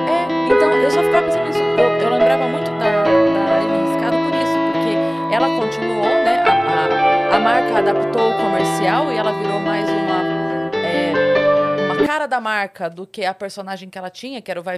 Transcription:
Already playing: E3 G3 C4 E4
0.08 E2
0.29 E4
0.50 E2 G#4 B4
0.72 B3
0.93 E3 G#4
1.13 B3 E5
1.34 B2
1.55 G#4
1.77 E2 G#4 D#5
1.99 B3
2.19 E3 G#4 E5
2.42 B3
2.61 B2
2.84 G#4 D#5
3.05 A2 E4 C#5
3.27 C#4
3.46 E3 E4 C#5 E5
3.69 C#4
3.90 E2
4.12 E4
4.32 A2 E4
4.55 C#4
4.74 E3 E4
4.96 C#4
5.17 E2
5.40 E4
5.61 D2 A4
5.82 F4
6.03 D3 A4 E5
6.25 F4 F5
6.46 A2 A4 G5
6.69 A4 C5
6.90 D2 A4 G5
6.99 D5
7.12 F4
7.33 D3 A4 F5
7.54 F4
7.75 G4 E5
7.96 D2
8.17 E2 G4
8.39 E4
8.59 E3 G4
8.81 E4
9.02 E2
9.24 G4
9.44 E2 G4
9.66 E4
9.87 E3 G4
10.08 E4
10.30 E2
10.50 F2
10.72 G2 A4
10.94 D4
11.13 D3 A4 C5
11.35 D4 D5
11.56 D3
11.78 A4
11.98 G2 D4 A4

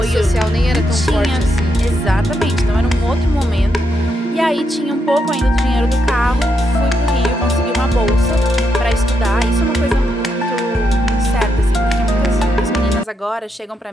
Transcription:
Already playing: F4 G#4 D#5 F5
0.08 D#2 D#3
0.25 F4, kick, closed hi-hat
0.36 closed hi-hat
0.41 A#3, finger snap
0.47 closed hi-hat
0.52 C#4
0.58 F3, kick
0.75 A#3, finger snap, closed hi-hat
0.91 A#3
1.08 A#4, kick, cross-stick, closed hi-hat
1.25 A#3, finger snap
1.41 kick, closed hi-hat
1.58 F3, finger snap
1.75 A#3, kick, closed hi-hat
1.79 closed hi-hat
1.83 closed hi-hat
1.87 closed hi-hat
1.91 F4
2.08 G#2 F3, kick
2.25 A#3, closed hi-hat
2.33 closed hi-hat
2.41 F2, cross-stick, closed hi-hat
2.50 closed hi-hat
2.58 F4, finger snap, kick, closed hi-hat
2.64 kick
2.69 kick
2.74 D#2 A#3, kick
2.80 kick
2.86 kick
2.91 F3, finger snap, kick, closed hi-hat
3.08 A#3
3.25 A#3, kick
3.41 A#4, closed hi-hat
3.58 A#3, kick
3.75 finger snap, cross-stick
3.91 F3
4.08 A#3
4.25 F4
4.41 F4
4.58 D#4
4.91 A#3
5.08 A#3 A#5
5.17 closed hi-hat
5.25 F3, closed hi-hat
5.33 closed hi-hat
5.39 A#1 A#3 G5, kick, closed hi-hat
5.58 F3 C5, finger snap, closed hi-hat
5.64 A5
5.75 A#3
5.91 A#3, open hi-hat
6.08 A#4, finger snap, cross-stick, closed hi-hat
6.24 A#3, kick
6.42 F5, finger snap, closed hi-hat
6.58 F3, open hi-hat
6.75 A#3 E5
6.91 F4 A#4, finger snap
7.08 F3, closed hi-hat, cowbell
7.25 A#3, finger snap, cross-stick
7.42 D2 D5
7.50 closed hi-hat
7.58 F4
7.75 C2 A#3, finger snap, open hi-hat
7.91 F3, kick, closed hi-hat
8.08 A#1 A#3 C5, finger snap, kick
8.14 kick
8.19 kick
8.25 A#3, kick, closed hi-hat
8.29 kick, closed hi-hat
8.33 kick, closed hi-hat
8.37 closed hi-hat
8.42 A#4, closed hi-hat
8.46 closed hi-hat
8.50 closed hi-hat
8.54 closed hi-hat
8.58 A#3, finger snap, open hi-hat
8.75 D5, cross-stick, closed hi-hat
8.91 F3, finger snap, kick
9.08 A#3, closed hi-hat
9.25 F4, open hi-hat
9.42 F3, finger snap, closed hi-hat
9.58 A#3
9.75 D2, finger snap, closed hi-hat
9.91 F1 F4, kick, cross-stick
10.08 A#3
10.25 F3, finger snap, closed hi-hat
10.41 A#3 A5
10.58 A#3, finger snap, closed hi-hat
10.75 G#1 G#3 A#4 G5, kick
10.87 D#4
10.91 A#3, closed hi-hat
11.08 finger snap
11.25 F3, open hi-hat
11.41 A#3, finger snap, cross-stick, closed hi-hat
11.51 G4
11.58 F4, kick
11.75 F3 F5, closed hi-hat
11.91 A#3, finger snap, open hi-hat
12.08 D#5, closed hi-hat
12.25 F4, finger snap
12.41 A#3, closed hi-hat, cowbell
12.58 F3, cross-stick
12.75 C2 A#3 D5, finger snap
12.91 A#3, closed hi-hat

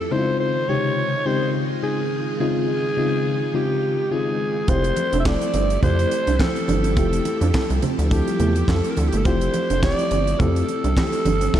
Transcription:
Already playing: A4
0.11 C#3 D#3 G#3 C4 D#4 E4 F4 C5
0.19 F4
0.40 C5
0.69 C3 C#3 G#3 D#4 G4 C#5
1.25 C#3 G#3 C4 D#4 G4 C5
1.83 C#3 G#3 C4 D#4 G#4
2.40 C#3 G#3 C4 D#4 F4 G#4
2.97 C#3 G#3 C4 D#4 F4
3.54 C#3 G#3 C4 D#4 F4 G4
4.11 C#3 G#3 C4 D#4 F4 G#4
4.68 F1 F3 A3 C4 E4 F4 G4 A4 C5, kick, closed hi-hat
4.84 closed hi-hat
4.97 muted clean electric guitar stroke, closed hi-hat, muted conga
5.13 F1 D4, closed hi-hat
5.20 E5
5.25 A3 C4 E4 A4 D5, kick, snare, clap, high conga
5.41 closed hi-hat
5.54 G1 C4, closed hi-hat, muted conga
5.70 closed hi-hat
5.82 F2 A3 C4 E4 G4 C5, kick, closed hi-hat, low conga
5.99 closed hi-hat
6.11 muted clean electric guitar stroke, closed hi-hat, muted conga
6.27 C2 D4, closed hi-hat
6.39 A3 C4 E4 A4, kick, snare, clap, high conga
6.56 closed hi-hat
6.68 G1 D4, closed hi-hat, high conga
6.84 C4, closed hi-hat
6.96 F1 A3 C4 E4 F4 G4 A4, kick, closed hi-hat
7.13 closed hi-hat
7.25 muted clean electric guitar stroke, closed hi-hat, muted conga
7.41 F2 D4, closed hi-hat
7.54 A3 C4 E4 A4, kick, snare, clap, high conga
7.70 C2, closed hi-hat
7.82 C4, closed hi-hat, muted conga, low conga
7.99 D2, closed hi-hat
8.11 A3 C4 E4 G4 A4, muted clean electric guitar stroke, kick, closed hi-hat
8.27 G3, closed hi-hat
8.40 E2 A3, closed hi-hat, muted conga, low conga
8.56 closed hi-hat
8.68 F2 G3 A3 C4 E4 G4 A4, kick, snare, clap, high conga
8.76 A4
8.84 muted clean electric guitar stroke, closed hi-hat
8.90 A#4
8.97 D2 A4, closed hi-hat, high conga
9.09 G4, closed hi-hat
9.13 G1 A3
9.17 A4
9.25 F1 A3 C4 E4 F4 G4 C5, kick, closed hi-hat
9.41 closed hi-hat
9.54 muted clean electric guitar stroke, closed hi-hat, muted conga
9.70 F1 D4, closed hi-hat
9.83 A3 C4 E4 G4 D5, kick, snare, clap, high conga
9.99 closed hi-hat
10.11 G1 C4, closed hi-hat, muted conga
10.27 closed hi-hat
10.39 F2 A3 C4 E4 G4 A4, kick, closed hi-hat, low conga
10.56 closed hi-hat
10.68 muted clean electric guitar stroke, closed hi-hat, muted conga
10.84 C2 D4, closed hi-hat
10.97 A3 C4 E4 G4, kick, snare, clap, high conga
11.13 closed hi-hat
11.25 G1 D4, closed hi-hat, high conga
11.41 C4, closed hi-hat
11.54 F1 A3 C4 E4 A4, kick, snare, crash

